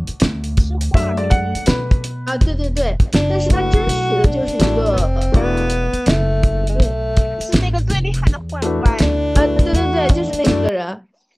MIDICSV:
0, 0, Header, 1, 6, 480
1, 0, Start_track
1, 0, Tempo, 731707
1, 1584, Time_signature, 4, 2, 24, 8
1, 7011, End_track
2, 0, Start_track
2, 0, Title_t, "Upright piano"
2, 0, Program_c, 0, 0
2, 0, Note_on_c, 0, 57, 46
2, 0, Note_on_c, 0, 62, 58
2, 0, Note_on_c, 0, 66, 53
2, 594, Note_off_c, 0, 66, 0
2, 595, Note_off_c, 0, 57, 0
2, 598, Note_off_c, 0, 62, 0
2, 621, Note_on_c, 0, 54, 55
2, 622, Note_on_c, 0, 76, 92
2, 623, Note_on_c, 0, 57, 52
2, 626, Note_on_c, 0, 62, 56
2, 764, Note_off_c, 0, 76, 0
2, 771, Note_on_c, 0, 74, 92
2, 854, Note_on_c, 0, 78, 106
2, 855, Note_off_c, 0, 74, 0
2, 1082, Note_off_c, 0, 78, 0
2, 1096, Note_on_c, 0, 71, 85
2, 1316, Note_off_c, 0, 54, 0
2, 1317, Note_off_c, 0, 57, 0
2, 1318, Note_off_c, 0, 62, 0
2, 1553, Note_off_c, 0, 71, 0
2, 2290, Note_on_c, 0, 57, 54
2, 2294, Note_on_c, 0, 62, 48
2, 2302, Note_on_c, 0, 64, 52
2, 2309, Note_on_c, 0, 66, 54
2, 2316, Note_on_c, 0, 71, 57
2, 2981, Note_off_c, 0, 57, 0
2, 2983, Note_off_c, 0, 62, 0
2, 2987, Note_off_c, 0, 64, 0
2, 2991, Note_off_c, 0, 66, 0
2, 2994, Note_off_c, 0, 71, 0
2, 3010, Note_on_c, 0, 57, 62
2, 3017, Note_on_c, 0, 62, 60
2, 3020, Note_on_c, 0, 64, 60
2, 3030, Note_on_c, 0, 66, 64
2, 3034, Note_on_c, 0, 69, 66
2, 3204, Note_off_c, 0, 57, 0
2, 3207, Note_off_c, 0, 62, 0
2, 3209, Note_off_c, 0, 64, 0
2, 3214, Note_off_c, 0, 66, 0
2, 3216, Note_off_c, 0, 69, 0
2, 3491, Note_on_c, 0, 57, 71
2, 3496, Note_on_c, 0, 62, 64
2, 3504, Note_on_c, 0, 64, 59
2, 3511, Note_on_c, 0, 66, 66
2, 3516, Note_on_c, 0, 74, 74
2, 3684, Note_off_c, 0, 57, 0
2, 3687, Note_off_c, 0, 62, 0
2, 3690, Note_off_c, 0, 64, 0
2, 3694, Note_off_c, 0, 66, 0
2, 3696, Note_off_c, 0, 74, 0
2, 5656, Note_on_c, 0, 57, 73
2, 5662, Note_on_c, 0, 62, 66
2, 5670, Note_on_c, 0, 64, 67
2, 5675, Note_on_c, 0, 66, 67
2, 5682, Note_on_c, 0, 71, 73
2, 6124, Note_off_c, 0, 57, 0
2, 6130, Note_off_c, 0, 62, 0
2, 6134, Note_on_c, 0, 57, 61
2, 6138, Note_off_c, 0, 64, 0
2, 6140, Note_on_c, 0, 62, 47
2, 6144, Note_off_c, 0, 66, 0
2, 6148, Note_on_c, 0, 64, 54
2, 6153, Note_on_c, 0, 66, 53
2, 6161, Note_on_c, 0, 69, 51
2, 6194, Note_off_c, 0, 71, 0
2, 6204, Note_on_c, 0, 71, 60
2, 6206, Note_off_c, 0, 69, 0
2, 6823, Note_off_c, 0, 57, 0
2, 6826, Note_off_c, 0, 62, 0
2, 6830, Note_off_c, 0, 64, 0
2, 6833, Note_off_c, 0, 66, 0
2, 6847, Note_on_c, 0, 57, 73
2, 6853, Note_on_c, 0, 62, 62
2, 6858, Note_off_c, 0, 71, 0
2, 6860, Note_on_c, 0, 64, 58
2, 6865, Note_on_c, 0, 66, 62
2, 6872, Note_on_c, 0, 74, 75
2, 7011, Note_off_c, 0, 57, 0
2, 7011, Note_off_c, 0, 62, 0
2, 7011, Note_off_c, 0, 64, 0
2, 7011, Note_off_c, 0, 66, 0
2, 7011, Note_off_c, 0, 74, 0
2, 7011, End_track
3, 0, Start_track
3, 0, Title_t, "Tenor saxophone"
3, 0, Program_c, 1, 66
3, 2066, Note_on_c, 1, 62, 96
3, 2312, Note_on_c, 1, 66, 107
3, 2322, Note_off_c, 1, 62, 0
3, 2790, Note_on_c, 1, 62, 104
3, 2799, Note_off_c, 1, 66, 0
3, 3239, Note_on_c, 1, 59, 64
3, 3249, Note_off_c, 1, 62, 0
3, 3277, Note_on_c, 1, 60, 83
3, 3286, Note_off_c, 1, 59, 0
3, 3510, Note_off_c, 1, 60, 0
3, 3520, Note_on_c, 1, 59, 98
3, 3993, Note_on_c, 1, 57, 81
3, 4003, Note_off_c, 1, 59, 0
3, 4379, Note_off_c, 1, 57, 0
3, 4391, Note_on_c, 1, 57, 89
3, 5076, Note_off_c, 1, 57, 0
3, 5924, Note_on_c, 1, 62, 99
3, 6403, Note_on_c, 1, 66, 100
3, 6413, Note_off_c, 1, 62, 0
3, 6611, Note_on_c, 1, 61, 67
3, 6621, Note_off_c, 1, 66, 0
3, 6635, Note_on_c, 1, 62, 91
3, 6644, Note_off_c, 1, 61, 0
3, 7011, Note_off_c, 1, 62, 0
3, 7011, End_track
4, 0, Start_track
4, 0, Title_t, "Upright bass"
4, 0, Program_c, 2, 32
4, 142, Note_on_c, 2, 38, 97
4, 598, Note_off_c, 2, 38, 0
4, 616, Note_on_c, 2, 42, 96
4, 991, Note_off_c, 2, 42, 0
4, 1100, Note_on_c, 2, 47, 91
4, 1557, Note_off_c, 2, 47, 0
4, 1581, Note_on_c, 2, 28, 88
4, 1954, Note_off_c, 2, 28, 0
4, 2057, Note_on_c, 2, 30, 91
4, 2516, Note_off_c, 2, 30, 0
4, 2539, Note_on_c, 2, 35, 85
4, 2913, Note_off_c, 2, 35, 0
4, 3015, Note_on_c, 2, 33, 82
4, 3247, Note_off_c, 2, 33, 0
4, 3257, Note_on_c, 2, 29, 84
4, 3488, Note_off_c, 2, 29, 0
4, 3505, Note_on_c, 2, 28, 83
4, 3876, Note_off_c, 2, 28, 0
4, 3979, Note_on_c, 2, 30, 92
4, 4437, Note_off_c, 2, 30, 0
4, 4462, Note_on_c, 2, 35, 85
4, 4834, Note_off_c, 2, 35, 0
4, 4941, Note_on_c, 2, 33, 86
4, 5170, Note_off_c, 2, 33, 0
4, 5182, Note_on_c, 2, 29, 94
4, 5411, Note_off_c, 2, 29, 0
4, 5422, Note_on_c, 2, 40, 88
4, 5795, Note_off_c, 2, 40, 0
4, 5904, Note_on_c, 2, 38, 83
4, 6360, Note_off_c, 2, 38, 0
4, 6383, Note_on_c, 2, 40, 87
4, 6755, Note_off_c, 2, 40, 0
4, 6868, Note_on_c, 2, 42, 90
4, 7011, Note_off_c, 2, 42, 0
4, 7011, End_track
5, 0, Start_track
5, 0, Title_t, "Muted upright bass strokes"
5, 52, Note_on_c, 9, 29, 50
5, 118, Note_off_c, 9, 29, 0
5, 1015, Note_on_c, 9, 29, 46
5, 1081, Note_off_c, 9, 29, 0
5, 1967, Note_on_c, 9, 29, 47
5, 2033, Note_off_c, 9, 29, 0
5, 2929, Note_on_c, 9, 29, 46
5, 2994, Note_off_c, 9, 29, 0
5, 3889, Note_on_c, 9, 29, 48
5, 3955, Note_off_c, 9, 29, 0
5, 4851, Note_on_c, 9, 29, 42
5, 4916, Note_off_c, 9, 29, 0
5, 5809, Note_on_c, 9, 29, 44
5, 5874, Note_off_c, 9, 29, 0
5, 6776, Note_on_c, 9, 29, 41
5, 6842, Note_off_c, 9, 29, 0
5, 7011, End_track
6, 0, Start_track
6, 0, Title_t, "Drums"
6, 48, Note_on_c, 9, 42, 46
6, 114, Note_off_c, 9, 42, 0
6, 131, Note_on_c, 9, 42, 75
6, 143, Note_on_c, 9, 38, 106
6, 196, Note_off_c, 9, 42, 0
6, 209, Note_off_c, 9, 38, 0
6, 287, Note_on_c, 9, 42, 40
6, 352, Note_off_c, 9, 42, 0
6, 375, Note_on_c, 9, 42, 64
6, 379, Note_on_c, 9, 36, 81
6, 440, Note_off_c, 9, 42, 0
6, 444, Note_off_c, 9, 36, 0
6, 531, Note_on_c, 9, 42, 56
6, 597, Note_off_c, 9, 42, 0
6, 618, Note_on_c, 9, 36, 92
6, 634, Note_on_c, 9, 42, 90
6, 684, Note_off_c, 9, 36, 0
6, 700, Note_off_c, 9, 42, 0
6, 770, Note_on_c, 9, 42, 36
6, 836, Note_off_c, 9, 42, 0
6, 859, Note_on_c, 9, 42, 88
6, 863, Note_on_c, 9, 36, 97
6, 925, Note_off_c, 9, 42, 0
6, 928, Note_off_c, 9, 36, 0
6, 1018, Note_on_c, 9, 42, 59
6, 1083, Note_off_c, 9, 42, 0
6, 1089, Note_on_c, 9, 42, 88
6, 1101, Note_on_c, 9, 38, 119
6, 1155, Note_off_c, 9, 42, 0
6, 1166, Note_off_c, 9, 38, 0
6, 1254, Note_on_c, 9, 36, 89
6, 1261, Note_on_c, 9, 42, 34
6, 1320, Note_off_c, 9, 36, 0
6, 1327, Note_off_c, 9, 42, 0
6, 1338, Note_on_c, 9, 42, 82
6, 1403, Note_off_c, 9, 42, 0
6, 1493, Note_on_c, 9, 42, 47
6, 1559, Note_off_c, 9, 42, 0
6, 1583, Note_on_c, 9, 36, 105
6, 1583, Note_on_c, 9, 42, 67
6, 1648, Note_off_c, 9, 36, 0
6, 1648, Note_off_c, 9, 42, 0
6, 1731, Note_on_c, 9, 42, 31
6, 1797, Note_off_c, 9, 42, 0
6, 1815, Note_on_c, 9, 42, 79
6, 1881, Note_off_c, 9, 42, 0
6, 1967, Note_on_c, 9, 36, 78
6, 1967, Note_on_c, 9, 42, 52
6, 2033, Note_off_c, 9, 36, 0
6, 2033, Note_off_c, 9, 42, 0
6, 2051, Note_on_c, 9, 42, 77
6, 2063, Note_on_c, 9, 38, 104
6, 2117, Note_off_c, 9, 42, 0
6, 2129, Note_off_c, 9, 38, 0
6, 2296, Note_on_c, 9, 42, 69
6, 2299, Note_on_c, 9, 36, 84
6, 2362, Note_off_c, 9, 42, 0
6, 2365, Note_off_c, 9, 36, 0
6, 2450, Note_on_c, 9, 36, 87
6, 2452, Note_on_c, 9, 42, 49
6, 2516, Note_off_c, 9, 36, 0
6, 2517, Note_off_c, 9, 42, 0
6, 2553, Note_on_c, 9, 42, 91
6, 2619, Note_off_c, 9, 42, 0
6, 2781, Note_on_c, 9, 42, 73
6, 2784, Note_on_c, 9, 36, 92
6, 2846, Note_off_c, 9, 42, 0
6, 2850, Note_off_c, 9, 36, 0
6, 2940, Note_on_c, 9, 42, 51
6, 3006, Note_off_c, 9, 42, 0
6, 3015, Note_on_c, 9, 42, 83
6, 3027, Note_on_c, 9, 38, 105
6, 3081, Note_off_c, 9, 42, 0
6, 3093, Note_off_c, 9, 38, 0
6, 3189, Note_on_c, 9, 42, 28
6, 3254, Note_off_c, 9, 42, 0
6, 3265, Note_on_c, 9, 42, 70
6, 3331, Note_off_c, 9, 42, 0
6, 3421, Note_on_c, 9, 42, 39
6, 3487, Note_off_c, 9, 42, 0
6, 3505, Note_on_c, 9, 36, 102
6, 3506, Note_on_c, 9, 42, 67
6, 3571, Note_off_c, 9, 36, 0
6, 3571, Note_off_c, 9, 42, 0
6, 3656, Note_on_c, 9, 42, 32
6, 3721, Note_off_c, 9, 42, 0
6, 3737, Note_on_c, 9, 42, 77
6, 3803, Note_off_c, 9, 42, 0
6, 3893, Note_on_c, 9, 42, 51
6, 3959, Note_off_c, 9, 42, 0
6, 3976, Note_on_c, 9, 42, 77
6, 3989, Note_on_c, 9, 38, 112
6, 4042, Note_off_c, 9, 42, 0
6, 4054, Note_off_c, 9, 38, 0
6, 4220, Note_on_c, 9, 42, 61
6, 4222, Note_on_c, 9, 36, 82
6, 4286, Note_off_c, 9, 42, 0
6, 4287, Note_off_c, 9, 36, 0
6, 4376, Note_on_c, 9, 42, 52
6, 4442, Note_off_c, 9, 42, 0
6, 4460, Note_on_c, 9, 36, 90
6, 4475, Note_on_c, 9, 42, 88
6, 4525, Note_off_c, 9, 36, 0
6, 4540, Note_off_c, 9, 42, 0
6, 4701, Note_on_c, 9, 42, 75
6, 4705, Note_on_c, 9, 36, 89
6, 4766, Note_off_c, 9, 42, 0
6, 4770, Note_off_c, 9, 36, 0
6, 4861, Note_on_c, 9, 42, 57
6, 4926, Note_off_c, 9, 42, 0
6, 4936, Note_on_c, 9, 42, 79
6, 4947, Note_on_c, 9, 38, 108
6, 5001, Note_off_c, 9, 42, 0
6, 5013, Note_off_c, 9, 38, 0
6, 5107, Note_on_c, 9, 42, 30
6, 5172, Note_off_c, 9, 42, 0
6, 5181, Note_on_c, 9, 42, 63
6, 5247, Note_off_c, 9, 42, 0
6, 5339, Note_on_c, 9, 42, 50
6, 5405, Note_off_c, 9, 42, 0
6, 5424, Note_on_c, 9, 36, 96
6, 5425, Note_on_c, 9, 42, 76
6, 5490, Note_off_c, 9, 36, 0
6, 5491, Note_off_c, 9, 42, 0
6, 5572, Note_on_c, 9, 42, 32
6, 5638, Note_off_c, 9, 42, 0
6, 5656, Note_on_c, 9, 42, 82
6, 5722, Note_off_c, 9, 42, 0
6, 5810, Note_on_c, 9, 36, 86
6, 5812, Note_on_c, 9, 42, 49
6, 5876, Note_off_c, 9, 36, 0
6, 5878, Note_off_c, 9, 42, 0
6, 5895, Note_on_c, 9, 42, 78
6, 5907, Note_on_c, 9, 38, 102
6, 5960, Note_off_c, 9, 42, 0
6, 5973, Note_off_c, 9, 38, 0
6, 6137, Note_on_c, 9, 42, 67
6, 6141, Note_on_c, 9, 36, 81
6, 6203, Note_off_c, 9, 42, 0
6, 6206, Note_off_c, 9, 36, 0
6, 6292, Note_on_c, 9, 36, 83
6, 6293, Note_on_c, 9, 42, 59
6, 6357, Note_off_c, 9, 36, 0
6, 6359, Note_off_c, 9, 42, 0
6, 6393, Note_on_c, 9, 42, 81
6, 6459, Note_off_c, 9, 42, 0
6, 6619, Note_on_c, 9, 42, 80
6, 6624, Note_on_c, 9, 36, 100
6, 6685, Note_off_c, 9, 42, 0
6, 6689, Note_off_c, 9, 36, 0
6, 6777, Note_on_c, 9, 42, 59
6, 6843, Note_off_c, 9, 42, 0
6, 6854, Note_on_c, 9, 42, 81
6, 6865, Note_on_c, 9, 38, 106
6, 6919, Note_off_c, 9, 42, 0
6, 6931, Note_off_c, 9, 38, 0
6, 7011, End_track
0, 0, End_of_file